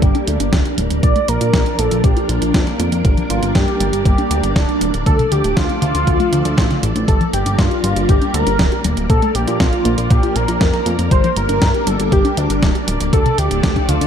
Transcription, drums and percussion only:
0.02 kick, closed hi-hat
0.15 closed hi-hat
0.27 closed hi-hat
0.40 closed hi-hat
0.53 kick, snare, closed hi-hat
0.65 closed hi-hat
0.78 closed hi-hat
0.90 closed hi-hat
1.03 kick, closed hi-hat
1.16 closed hi-hat
1.28 closed hi-hat
1.41 closed hi-hat
1.53 kick, snare, closed hi-hat
1.66 closed hi-hat
1.79 closed hi-hat
1.91 closed hi-hat
2.04 kick, closed hi-hat
2.17 closed hi-hat
2.29 closed hi-hat
2.42 closed hi-hat
2.54 kick, snare, closed hi-hat
2.67 snare, closed hi-hat
2.80 closed hi-hat
2.92 closed hi-hat
3.05 kick, closed hi-hat
3.17 closed hi-hat
3.30 closed hi-hat
3.43 closed hi-hat
3.55 kick, snare, closed hi-hat
3.68 closed hi-hat
3.80 closed hi-hat
3.93 closed hi-hat
4.05 kick, closed hi-hat
4.18 closed hi-hat
4.31 closed hi-hat
4.43 closed hi-hat
4.56 kick, snare, closed hi-hat
4.69 closed hi-hat
4.81 closed hi-hat
4.94 closed hi-hat
5.06 kick, closed hi-hat
5.19 closed hi-hat
5.32 closed hi-hat
5.44 closed hi-hat
5.57 kick, snare, closed hi-hat
5.70 closed hi-hat
5.82 closed hi-hat
5.95 closed hi-hat
6.07 kick, closed hi-hat
6.20 closed hi-hat
6.33 closed hi-hat
6.45 closed hi-hat
6.58 kick, snare, closed hi-hat
6.71 snare, closed hi-hat
6.83 closed hi-hat
6.96 closed hi-hat
7.08 kick, closed hi-hat
7.21 closed hi-hat
7.33 closed hi-hat
7.46 closed hi-hat
7.59 kick, snare, closed hi-hat
7.71 closed hi-hat
7.84 closed hi-hat
7.96 closed hi-hat
8.09 kick, closed hi-hat
8.22 closed hi-hat
8.34 closed hi-hat
8.47 closed hi-hat
8.59 kick, snare, closed hi-hat
8.72 closed hi-hat
8.84 closed hi-hat
8.97 closed hi-hat
9.10 kick, closed hi-hat
9.22 closed hi-hat
9.35 closed hi-hat
9.48 closed hi-hat
9.60 kick, snare, closed hi-hat
9.73 closed hi-hat
9.85 closed hi-hat
9.98 closed hi-hat
10.10 kick, closed hi-hat
10.23 closed hi-hat
10.36 closed hi-hat
10.48 closed hi-hat
10.61 kick, snare, closed hi-hat
10.73 snare, closed hi-hat
10.86 closed hi-hat
10.99 closed hi-hat
11.11 kick, closed hi-hat
11.24 closed hi-hat
11.36 closed hi-hat
11.49 closed hi-hat
11.62 kick, snare, closed hi-hat
11.74 closed hi-hat
11.87 closed hi-hat
12.00 closed hi-hat
12.12 kick, closed hi-hat
12.25 closed hi-hat
12.37 closed hi-hat
12.50 closed hi-hat
12.63 kick, snare, closed hi-hat
12.75 closed hi-hat
12.88 closed hi-hat
13.01 closed hi-hat
13.13 kick, closed hi-hat
13.26 closed hi-hat
13.38 closed hi-hat
13.51 closed hi-hat
13.63 kick, snare, closed hi-hat
13.76 kick, closed hi-hat
13.89 closed hi-hat
14.01 closed hi-hat

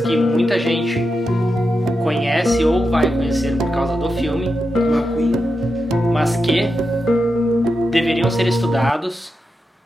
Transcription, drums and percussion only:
0.21 kendang slap
0.35 kendang slap, kendang high
0.66 kendang slap, kendang high
0.96 kendang slap, kendang low
1.12 kendang slap
1.26 kendang low
1.42 kendang slap
1.57 kendang slap, kendang low
1.87 kendang slap, kendang high, kendang low
2.17 kendang slap, kendang high
2.88 kendang slap
3.03 kendang high
3.19 kendang slap
3.60 kendang high, kendang low
3.76 kendang slap
4.04 kendang slap
4.19 kendang low
4.33 kendang slap
4.46 kendang low
4.61 kendang slap
4.76 kendang high
5.20 kendang slap
5.34 kendang high, kendang low
5.63 kendang low
5.91 kendang low
6.05 kendang slap
6.35 kendang slap
6.49 kendang high
6.63 kendang slap
6.79 kendang high, kendang low
6.93 kendang slap
7.51 kendang slap
7.67 kendang high
7.81 kendang slap
8.24 kendang high, kendang low
8.39 kendang slap
8.82 kendang low

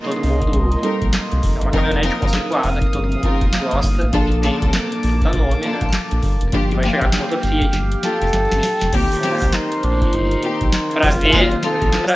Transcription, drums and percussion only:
0.12 closed hi-hat
0.23 open hi-hat
0.41 kick, closed hi-hat
0.53 kick, closed hi-hat
0.72 closed hi-hat
0.83 closed hi-hat
1.01 kick, closed hi-hat
1.13 snare, clap, closed hi-hat
1.32 closed hi-hat
1.43 kick, open hi-hat
1.61 closed hi-hat
1.73 kick, closed hi-hat
1.92 closed hi-hat
2.03 snare, closed hi-hat
2.22 kick, closed hi-hat
2.33 snare, clap, closed hi-hat
2.52 closed hi-hat
2.63 open hi-hat
2.81 kick, closed hi-hat
2.93 closed hi-hat
3.12 closed hi-hat
3.23 kick, closed hi-hat
3.41 kick, closed hi-hat
3.53 snare, clap, closed hi-hat
3.71 closed hi-hat
3.83 kick, open hi-hat
4.01 closed hi-hat
4.13 kick, closed hi-hat
4.32 closed hi-hat
4.43 snare, closed hi-hat
4.62 kick, closed hi-hat
4.73 snare, clap, closed hi-hat
4.92 closed hi-hat
5.03 open hi-hat
5.21 kick, closed hi-hat
5.33 kick, closed hi-hat
5.51 closed hi-hat
5.63 closed hi-hat
5.81 kick, closed hi-hat
5.93 snare, clap, closed hi-hat
6.11 closed hi-hat
6.23 kick, open hi-hat
6.41 closed hi-hat
6.52 kick, closed hi-hat
6.71 closed hi-hat
6.83 closed hi-hat
7.01 kick, closed hi-hat
7.12 snare, clap, closed hi-hat
7.32 closed hi-hat
7.43 closed hi-hat
7.61 kick, closed hi-hat
7.73 snare, closed hi-hat
7.92 closed hi-hat
8.03 snare, closed hi-hat
8.22 closed hi-hat
8.33 snare, closed hi-hat
8.51 snare, closed hi-hat
8.63 snare, open hi-hat
8.81 snare, closed hi-hat
8.93 kick, closed hi-hat, crash
9.12 closed hi-hat
9.23 snare, closed hi-hat
9.42 kick, closed hi-hat
9.52 snare, clap, closed hi-hat
9.72 closed hi-hat
9.83 closed hi-hat
10.01 kick, closed hi-hat
10.13 closed hi-hat
10.31 closed hi-hat
10.43 closed hi-hat
10.61 kick, closed hi-hat
10.72 snare, clap, closed hi-hat
10.91 closed hi-hat
11.03 kick, open hi-hat
11.21 closed hi-hat
11.33 kick, closed hi-hat
11.51 closed hi-hat
11.63 snare, closed hi-hat
11.82 kick, closed hi-hat
11.92 snare, clap, closed hi-hat

